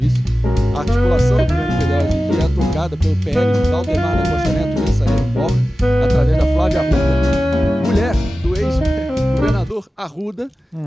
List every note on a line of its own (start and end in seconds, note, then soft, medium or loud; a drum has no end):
0.00 0.24 B1 medium
0.15 ride soft
0.25 0.54 A#1 medium
0.25 ride medium
0.44 0.84 G#3 medium
0.44 0.84 C#4 medium
0.44 0.84 F#4 medium
0.44 0.85 A#4 medium
0.55 0.73 G#1 medium
0.55 hi-hat pedal medium
0.55 ride medium
0.75 muted upright bass stroke soft
0.75 ride soft
0.87 1.16 F#1 medium
0.87 1.34 B3 loud
0.87 ride medium
1.17 1.47 B1 medium
1.17 hi-hat pedal medium
1.17 ride medium
1.38 1.43 D#4 loud
1.48 1.58 D#2 medium
1.48 2.02 F4 loud
1.48 ride medium
1.58 1.67 C#2 medium
1.68 1.77 B1 medium
1.68 2.08 F#3 medium
1.68 2.08 B3 medium
1.68 2.08 F4 medium
1.68 2.08 G#4 medium
1.68 snare soft
1.78 2.08 F2 medium
1.78 hi-hat pedal medium
1.78 ride medium
2.00 2.30 D#4 medium
2.00 ride medium
2.09 2.39 F#2 medium
2.09 ride medium
2.29 2.39 G#3 medium
2.29 2.39 C#4 medium
2.29 2.39 F#4 medium
2.29 2.40 A#4 medium
2.29 snare soft
2.39 2.69 C#2 medium
2.39 hi-hat pedal medium
2.39 ride medium
2.58 2.69 F#3 medium
2.58 2.69 B3 medium
2.58 2.69 F4 medium
2.58 2.70 G#4 medium
2.58 snare soft
2.58 ride medium
2.70 3.00 D#2 medium
2.70 ride medium
3.00 3.31 F#2 medium
3.00 hi-hat pedal medium
3.00 ride medium
3.22 ride soft
3.31 3.62 G#2 medium
3.31 3.81 B3 medium
3.31 ride medium
3.53 snare soft
3.63 3.92 F2 medium
3.63 hi-hat pedal medium
3.63 ride medium
3.84 3.99 D#4 loud
3.84 ride medium
3.92 4.23 F#2 medium
3.92 ride medium
3.98 4.47 F4 loud
4.13 4.23 G#3 medium
4.13 4.24 C#4 medium
4.13 4.24 F#4 medium
4.13 4.24 A#4 medium
4.13 kick soft
4.25 4.35 D#2 medium
4.25 hi-hat pedal medium
4.25 ride medium
4.35 4.44 C#2 medium
4.44 4.55 B1 medium
4.44 4.76 D#4 loud
4.44 snare medium
4.44 ride medium
4.55 4.85 C#2 medium
4.75 4.86 G#3 medium
4.75 4.86 C#4 medium
4.75 4.86 F#4 medium
4.75 4.86 A#4 medium
4.75 snare soft
4.86 5.17 G#1 medium
4.86 hi-hat pedal medium
4.86 ride medium
5.06 5.16 B3 medium
5.06 5.16 F4 medium
5.06 5.17 A#4 medium
5.06 5.16 C#5 medium
5.06 snare medium
5.18 5.47 A#1 medium
5.18 ride medium
5.36 5.46 G#3 medium
5.36 5.46 C#4 medium
5.36 5.46 F#4 medium
5.36 5.47 A#4 medium
5.48 5.66 B1 medium
5.48 hi-hat pedal medium
5.48 ride medium
5.69 muted upright bass stroke soft
5.79 6.09 G#1 medium
5.79 6.27 B3 medium
5.79 ride medium
6.10 6.39 B1 medium
6.10 hi-hat pedal medium
6.10 ride medium
6.33 6.70 D#4 loud
6.39 6.70 C#2 medium
6.39 ride medium
6.70 7.00 D#2 medium
6.70 hi-hat pedal medium
6.70 ride medium
6.75 6.95 D#4 loud
6.91 7.31 A#3 medium
6.91 7.31 C#4 medium
6.91 7.95 C#4 loud
6.91 7.32 E4 medium
6.91 7.32 G4 medium
6.91 kick medium
6.91 crash medium
7.01 7.31 C2 medium
7.22 snare medium
7.32 7.62 E2 loud
7.32 hi-hat pedal medium
7.32 ride medium
7.52 7.81 A#3 medium
7.52 7.81 C#4 medium
7.52 7.81 E4 medium
7.52 7.81 G4 medium
7.52 ride medium
7.63 7.93 G2 medium
7.82 8.23 A#3 medium
7.82 8.22 C#4 medium
7.82 8.23 E4 medium
7.82 8.23 A#4 medium
7.82 snare medium
7.94 8.23 E2 medium
7.94 snare medium
7.94 hi-hat pedal medium
8.13 kick medium
8.13 crash medium
8.24 8.54 F2 medium
8.44 kick medium
8.55 8.85 D#2 medium
8.55 hi-hat pedal medium
8.55 ride medium
8.62 8.77 C4 medium
8.75 kick medium
8.80 9.11 D#4 loud
8.85 9.16 D2 medium
8.85 ride medium
9.09 9.38 C4 medium
9.17 9.46 C2 medium
9.17 hi-hat pedal medium
9.17 ride medium
9.37 9.48 A3 medium
9.37 9.47 D4 medium
9.37 9.47 G4 medium
9.37 9.48 A#4 medium
9.37 ride soft
9.41 9.50 D4 medium
9.46 9.65 A#1 medium
9.46 ride medium
9.68 muted upright bass stroke soft